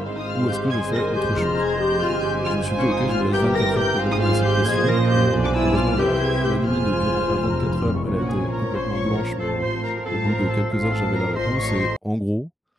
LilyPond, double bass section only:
\new Staff \with { instrumentName = "Double bass section" } { \clef bass \time 6/8 \key f \minor \tempo 4. = 91 aes,,4. g,,4. | f,,4. g,,4. | aes,,4. g,,4. | aes,,4. bes,,4. |
b,,4. c,4. | f,,2~ f,,8 r8 | \key bes \minor bes,,4. bes,,4. | a,,4. a,,4. |
a,,4. a,,4. | }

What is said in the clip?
Ou est-ce que je fais autre chose? Je me suis dit ok je me laisse 24 heures pour répondre à cette question Euh, heureusement la, nuit ne durant pas 24 heures elle a été complètement blanche mais euh, au bout de quelques heures j'avais la réponse et en gros